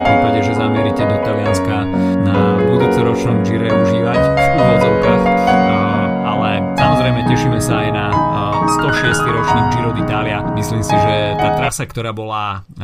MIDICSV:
0, 0, Header, 1, 2, 480
1, 0, Start_track
1, 0, Key_signature, 6, "major"
1, 0, Tempo, 918836
1, 772, Time_signature, 12, 3, 24, 8
1, 1244, Tempo, 884956
1, 3644, Tempo, 900901
1, 5084, Tempo, 952381
1, 6182, End_track
2, 0, Start_track
2, 0, Title_t, "Grand piano"
2, 0, Program_c, 0, 0
2, 0, Control_c, 0, 64, 127
2, 0, Note_on_c, 0, 41, 69
2, 0, Note_on_c, 0, 56, 52
2, 0, Note_on_c, 0, 59, 52
2, 0, Note_on_c, 0, 61, 60
2, 0, Note_on_c, 0, 75, 67
2, 0, Note_on_c, 0, 77, 73
2, 0, Note_on_c, 0, 78, 88
2, 0, Note_on_c, 0, 80, 93
2, 0, Note_on_c, 0, 82, 88
2, 27, Note_off_c, 0, 77, 0
2, 27, Note_on_c, 0, 77, 99
2, 34, Note_on_c, 0, 73, 74
2, 43, Note_off_c, 0, 59, 0
2, 43, Note_on_c, 0, 59, 56
2, 45, Note_off_c, 0, 56, 0
2, 45, Note_on_c, 0, 56, 59
2, 47, Note_off_c, 0, 61, 0
2, 47, Note_on_c, 0, 61, 63
2, 268, Note_off_c, 0, 59, 0
2, 269, Note_off_c, 0, 56, 0
2, 270, Note_off_c, 0, 61, 0
2, 291, Note_on_c, 0, 56, 55
2, 292, Note_on_c, 0, 59, 51
2, 293, Note_on_c, 0, 61, 57
2, 385, Note_off_c, 0, 73, 0
2, 399, Note_on_c, 0, 73, 86
2, 402, Note_off_c, 0, 77, 0
2, 404, Note_on_c, 0, 70, 60
2, 512, Note_off_c, 0, 56, 0
2, 512, Note_off_c, 0, 59, 0
2, 513, Note_off_c, 0, 61, 0
2, 517, Note_off_c, 0, 75, 0
2, 517, Note_on_c, 0, 75, 79
2, 520, Note_off_c, 0, 70, 0
2, 522, Note_on_c, 0, 71, 65
2, 526, Note_off_c, 0, 73, 0
2, 531, Note_on_c, 0, 56, 45
2, 533, Note_on_c, 0, 59, 51
2, 533, Note_on_c, 0, 61, 55
2, 633, Note_off_c, 0, 71, 0
2, 640, Note_on_c, 0, 71, 86
2, 644, Note_off_c, 0, 75, 0
2, 649, Note_on_c, 0, 68, 62
2, 750, Note_off_c, 0, 56, 0
2, 751, Note_off_c, 0, 59, 0
2, 751, Note_off_c, 0, 61, 0
2, 761, Note_off_c, 0, 68, 0
2, 761, Note_on_c, 0, 73, 99
2, 766, Note_off_c, 0, 71, 0
2, 767, Note_on_c, 0, 70, 77
2, 779, Note_on_c, 0, 42, 73
2, 781, Control_c, 0, 64, 0
2, 782, Note_off_c, 0, 41, 0
2, 783, Note_off_c, 0, 80, 0
2, 785, Note_off_c, 0, 82, 0
2, 786, Note_off_c, 0, 78, 0
2, 867, Control_c, 0, 64, 127
2, 1005, Note_off_c, 0, 42, 0
2, 1009, Note_on_c, 0, 54, 53
2, 1012, Note_on_c, 0, 58, 56
2, 1014, Note_on_c, 0, 61, 59
2, 1220, Note_off_c, 0, 70, 0
2, 1222, Note_off_c, 0, 54, 0
2, 1224, Note_off_c, 0, 58, 0
2, 1224, Note_on_c, 0, 71, 94
2, 1225, Note_off_c, 0, 61, 0
2, 1230, Note_on_c, 0, 68, 75
2, 1237, Note_on_c, 0, 54, 55
2, 1238, Note_off_c, 0, 73, 0
2, 1242, Note_on_c, 0, 61, 56
2, 1243, Note_on_c, 0, 58, 53
2, 1346, Note_off_c, 0, 68, 0
2, 1354, Note_off_c, 0, 71, 0
2, 1354, Note_on_c, 0, 68, 86
2, 1360, Note_on_c, 0, 65, 61
2, 1440, Note_off_c, 0, 65, 0
2, 1443, Note_off_c, 0, 68, 0
2, 1449, Note_on_c, 0, 71, 71
2, 1459, Note_off_c, 0, 54, 0
2, 1462, Note_off_c, 0, 58, 0
2, 1462, Note_off_c, 0, 61, 0
2, 1473, Note_on_c, 0, 70, 92
2, 1479, Note_on_c, 0, 66, 62
2, 1485, Note_off_c, 0, 71, 0
2, 1487, Note_on_c, 0, 54, 49
2, 1492, Note_on_c, 0, 58, 52
2, 1494, Note_on_c, 0, 61, 55
2, 1705, Note_off_c, 0, 54, 0
2, 1707, Note_off_c, 0, 58, 0
2, 1708, Note_off_c, 0, 61, 0
2, 1733, Note_on_c, 0, 54, 58
2, 1735, Note_on_c, 0, 58, 56
2, 1738, Note_on_c, 0, 61, 65
2, 1944, Note_off_c, 0, 66, 0
2, 1951, Note_off_c, 0, 54, 0
2, 1952, Note_off_c, 0, 58, 0
2, 1953, Note_off_c, 0, 61, 0
2, 1957, Note_off_c, 0, 70, 0
2, 1957, Note_on_c, 0, 73, 101
2, 1965, Note_on_c, 0, 70, 73
2, 1975, Note_on_c, 0, 54, 53
2, 1976, Note_on_c, 0, 58, 54
2, 1980, Note_on_c, 0, 61, 54
2, 2194, Note_off_c, 0, 54, 0
2, 2194, Note_off_c, 0, 70, 0
2, 2195, Note_off_c, 0, 58, 0
2, 2197, Note_off_c, 0, 61, 0
2, 2198, Note_on_c, 0, 75, 107
2, 2206, Note_on_c, 0, 71, 82
2, 2207, Note_off_c, 0, 73, 0
2, 2213, Note_on_c, 0, 37, 69
2, 2221, Control_c, 0, 64, 0
2, 2310, Control_c, 0, 64, 127
2, 2322, Note_off_c, 0, 71, 0
2, 2324, Note_on_c, 0, 77, 108
2, 2326, Note_off_c, 0, 75, 0
2, 2331, Note_on_c, 0, 73, 80
2, 2438, Note_on_c, 0, 75, 105
2, 2442, Note_on_c, 0, 71, 84
2, 2444, Note_off_c, 0, 73, 0
2, 2447, Note_off_c, 0, 37, 0
2, 2449, Note_off_c, 0, 77, 0
2, 2453, Note_on_c, 0, 54, 61
2, 2457, Note_on_c, 0, 58, 54
2, 2459, Note_on_c, 0, 61, 63
2, 2554, Note_off_c, 0, 71, 0
2, 2562, Note_on_c, 0, 71, 97
2, 2566, Note_off_c, 0, 75, 0
2, 2566, Note_on_c, 0, 68, 75
2, 2671, Note_off_c, 0, 54, 0
2, 2673, Note_off_c, 0, 58, 0
2, 2674, Note_off_c, 0, 61, 0
2, 2681, Note_off_c, 0, 68, 0
2, 2682, Note_on_c, 0, 73, 105
2, 2687, Note_off_c, 0, 71, 0
2, 2689, Note_on_c, 0, 70, 76
2, 2699, Note_on_c, 0, 54, 60
2, 2701, Note_on_c, 0, 58, 59
2, 2704, Note_on_c, 0, 61, 64
2, 2801, Note_off_c, 0, 70, 0
2, 2803, Note_off_c, 0, 73, 0
2, 2804, Note_on_c, 0, 77, 85
2, 2811, Note_on_c, 0, 73, 62
2, 2910, Note_off_c, 0, 54, 0
2, 2912, Note_off_c, 0, 58, 0
2, 2913, Note_off_c, 0, 61, 0
2, 2919, Note_off_c, 0, 73, 0
2, 2921, Note_on_c, 0, 78, 115
2, 2926, Note_off_c, 0, 77, 0
2, 2927, Note_on_c, 0, 73, 87
2, 2936, Note_on_c, 0, 54, 62
2, 2939, Note_on_c, 0, 58, 61
2, 2943, Note_on_c, 0, 61, 68
2, 3145, Note_off_c, 0, 54, 0
2, 3146, Note_off_c, 0, 58, 0
2, 3148, Note_off_c, 0, 61, 0
2, 3168, Note_on_c, 0, 54, 58
2, 3170, Note_on_c, 0, 61, 69
2, 3171, Note_on_c, 0, 58, 56
2, 3381, Note_off_c, 0, 54, 0
2, 3382, Note_off_c, 0, 58, 0
2, 3382, Note_off_c, 0, 61, 0
2, 3401, Note_on_c, 0, 54, 51
2, 3404, Note_on_c, 0, 58, 53
2, 3405, Note_on_c, 0, 61, 60
2, 3620, Note_off_c, 0, 73, 0
2, 3621, Note_off_c, 0, 54, 0
2, 3623, Note_off_c, 0, 58, 0
2, 3623, Note_off_c, 0, 61, 0
2, 3630, Note_on_c, 0, 80, 118
2, 3637, Note_on_c, 0, 75, 93
2, 3638, Note_off_c, 0, 78, 0
2, 3646, Note_on_c, 0, 35, 77
2, 3652, Control_c, 0, 64, 0
2, 3743, Control_c, 0, 64, 127
2, 3876, Note_off_c, 0, 35, 0
2, 3883, Note_on_c, 0, 51, 64
2, 3885, Note_on_c, 0, 56, 64
2, 3888, Note_on_c, 0, 63, 68
2, 4099, Note_off_c, 0, 51, 0
2, 4100, Note_off_c, 0, 56, 0
2, 4101, Note_off_c, 0, 63, 0
2, 4120, Note_on_c, 0, 51, 54
2, 4123, Note_on_c, 0, 63, 60
2, 4124, Note_on_c, 0, 56, 55
2, 4335, Note_off_c, 0, 75, 0
2, 4339, Note_off_c, 0, 51, 0
2, 4340, Note_off_c, 0, 63, 0
2, 4341, Note_off_c, 0, 56, 0
2, 4346, Note_off_c, 0, 80, 0
2, 4346, Note_on_c, 0, 83, 100
2, 4354, Note_on_c, 0, 80, 66
2, 4363, Note_on_c, 0, 51, 54
2, 4364, Note_on_c, 0, 56, 48
2, 4369, Note_on_c, 0, 63, 54
2, 4558, Note_off_c, 0, 80, 0
2, 4560, Note_on_c, 0, 85, 95
2, 4567, Note_on_c, 0, 82, 76
2, 4570, Note_off_c, 0, 83, 0
2, 4581, Note_off_c, 0, 51, 0
2, 4582, Note_off_c, 0, 56, 0
2, 4584, Note_off_c, 0, 63, 0
2, 4603, Note_on_c, 0, 51, 55
2, 4607, Note_on_c, 0, 56, 59
2, 4610, Note_on_c, 0, 63, 64
2, 4642, Note_off_c, 0, 82, 0
2, 4642, Note_on_c, 0, 87, 92
2, 4644, Note_off_c, 0, 85, 0
2, 4701, Note_on_c, 0, 89, 77
2, 4707, Note_off_c, 0, 87, 0
2, 4752, Note_on_c, 0, 90, 82
2, 4756, Note_off_c, 0, 89, 0
2, 4793, Note_on_c, 0, 92, 82
2, 4799, Note_off_c, 0, 90, 0
2, 4821, Note_off_c, 0, 51, 0
2, 4823, Note_off_c, 0, 56, 0
2, 4824, Note_off_c, 0, 63, 0
2, 4835, Note_on_c, 0, 90, 83
2, 4837, Note_off_c, 0, 92, 0
2, 4849, Note_on_c, 0, 51, 56
2, 4849, Note_on_c, 0, 56, 57
2, 4853, Note_on_c, 0, 63, 62
2, 4873, Note_on_c, 0, 89, 78
2, 4878, Note_off_c, 0, 90, 0
2, 4916, Note_on_c, 0, 87, 84
2, 4920, Note_off_c, 0, 89, 0
2, 4965, Note_on_c, 0, 85, 79
2, 4969, Note_off_c, 0, 87, 0
2, 5011, Note_on_c, 0, 83, 82
2, 5022, Note_off_c, 0, 85, 0
2, 5065, Note_off_c, 0, 51, 0
2, 5066, Note_off_c, 0, 56, 0
2, 5066, Note_on_c, 0, 82, 100
2, 5067, Note_off_c, 0, 63, 0
2, 5074, Note_on_c, 0, 78, 73
2, 5075, Note_off_c, 0, 83, 0
2, 5082, Note_on_c, 0, 35, 66
2, 5309, Note_off_c, 0, 35, 0
2, 5322, Note_on_c, 0, 51, 53
2, 5324, Note_on_c, 0, 63, 57
2, 5325, Note_on_c, 0, 56, 50
2, 5538, Note_off_c, 0, 51, 0
2, 5538, Note_off_c, 0, 63, 0
2, 5539, Note_off_c, 0, 56, 0
2, 5556, Note_on_c, 0, 51, 50
2, 5559, Note_on_c, 0, 56, 55
2, 5559, Note_on_c, 0, 63, 55
2, 5773, Note_off_c, 0, 78, 0
2, 5778, Note_off_c, 0, 51, 0
2, 5780, Note_off_c, 0, 56, 0
2, 5780, Note_off_c, 0, 63, 0
2, 5783, Note_on_c, 0, 80, 102
2, 5788, Note_on_c, 0, 75, 78
2, 5790, Note_off_c, 0, 82, 0
2, 5796, Note_on_c, 0, 51, 55
2, 5800, Note_on_c, 0, 56, 60
2, 5801, Note_on_c, 0, 63, 61
2, 6019, Note_off_c, 0, 75, 0
2, 6020, Note_off_c, 0, 51, 0
2, 6022, Note_off_c, 0, 56, 0
2, 6023, Note_off_c, 0, 63, 0
2, 6031, Note_on_c, 0, 78, 91
2, 6034, Note_off_c, 0, 80, 0
2, 6035, Note_on_c, 0, 75, 69
2, 6044, Note_on_c, 0, 51, 49
2, 6044, Note_on_c, 0, 56, 50
2, 6048, Note_on_c, 0, 63, 57
2, 6150, Note_off_c, 0, 75, 0
2, 6153, Note_on_c, 0, 77, 79
2, 6157, Note_off_c, 0, 78, 0
2, 6160, Note_on_c, 0, 73, 62
2, 6182, Note_off_c, 0, 51, 0
2, 6182, Note_off_c, 0, 56, 0
2, 6182, Note_off_c, 0, 63, 0
2, 6182, Note_off_c, 0, 73, 0
2, 6182, Note_off_c, 0, 77, 0
2, 6182, End_track
0, 0, End_of_file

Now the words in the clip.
v prípade, že zamierite do Talianska na budúcoročnom Gire užívať v úvodzovkách. Ale samozrejme tešíme sa aj na 106. ročník Giro d'Italia. Myslím si, že tá trasa, ktorá bola